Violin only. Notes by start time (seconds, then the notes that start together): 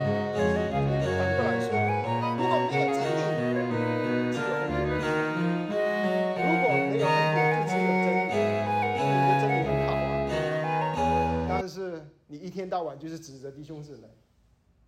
Already playing: F#4
0.39 F4
0.56 F#4
0.72 G#4
0.89 F#4
1.05 F#4
1.71 A#4
1.88 B4
2.05 C#5
2.22 D#5
2.38 C#5
2.72 A#4
2.88 G#4
3.04 F#4
3.54 F4
3.70 D#4
4.37 D4
4.70 F4
4.87 D#4
5.03 D#4
5.71 F#4
6.37 A#4
7.02 D#5
7.35 A#4
7.52 B4
7.67 A#4
8.33 G#4
8.66 B4
8.83 A#4
8.99 B4
9.49 A#4
9.65 G#4
10.31 F#4
10.65 B4
10.81 C#5
10.98 B4
11.48 A#4